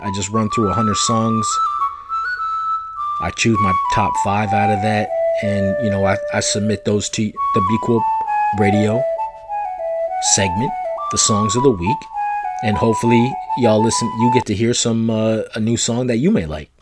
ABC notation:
X:1
M:3/4
L:1/16
Q:1/4=101
K:D
V:1 name="Flute"
b2 c' d' e'2 d' c' d'2 e' d' | c'2 e' f' e'3 z d'2 z2 | c'2 b2 a2 g2 f2 e2 | d8 z4 |
[K:A] c'2 b2 a2 g2 f d e2 | a2 g f e2 f g a2 f e | d'2 c'2 b2 a2 g2 f2 | b2 a g f a g a b2 a2 |]